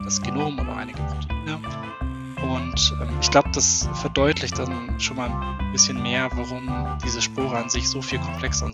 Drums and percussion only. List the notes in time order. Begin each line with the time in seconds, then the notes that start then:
0.23 bombo rim, high conga, short guiro
0.41 bombo rim, short guiro
0.58 bombo low, bombo rim, high conga, long guiro
0.94 bombo rim, high conga, short guiro
1.12 bombo rim, short guiro
1.30 bombo low, bombo rim, high conga, long guiro
1.66 bombo rim, high conga, short guiro
1.84 bombo rim, short guiro
2.01 bombo low, bombo rim, high conga, long guiro
2.37 bombo rim, high conga, short guiro
2.56 bombo rim, short guiro
2.73 bombo low, bombo rim, high conga, long guiro
3.09 bombo rim, high conga, short guiro
3.27 bombo rim, short guiro
3.45 bombo low, bombo rim, high conga, long guiro
3.81 bombo low, bombo rim, high conga, short guiro
3.99 bombo rim, short guiro
4.17 bombo low, bombo rim, high conga, long guiro
4.53 bombo rim, high conga, short guiro
4.71 bombo rim, short guiro
4.89 bombo low, bombo rim, high conga, long guiro
5.25 bombo rim, high conga, short guiro
5.42 bombo rim, short guiro
5.59 bombo low, bombo rim, high conga, long guiro
5.96 bombo rim, high conga, short guiro
6.14 bombo rim, short guiro
6.32 bombo low, bombo rim, high conga, long guiro
6.68 bombo low, bombo rim, high conga, short guiro
6.85 bombo rim, short guiro
7.03 bombo low, bombo rim, high conga, high timbale, long guiro
7.40 bombo rim, high conga, high timbale, short guiro
7.57 bombo rim, high timbale, short guiro
7.75 bombo low, bombo rim, high conga, high timbale, long guiro
8.11 bombo rim, high conga, high timbale, short guiro
8.29 bombo rim, high timbale, short guiro
8.47 bombo low, bombo rim, high conga, high timbale, long guiro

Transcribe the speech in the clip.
das Genom und auch einige Proteine. Und ähm, ich glaube, das verdeutlicht dann schon mal ein bisschen mehr, warum diese Spore an sich so viel komplexer und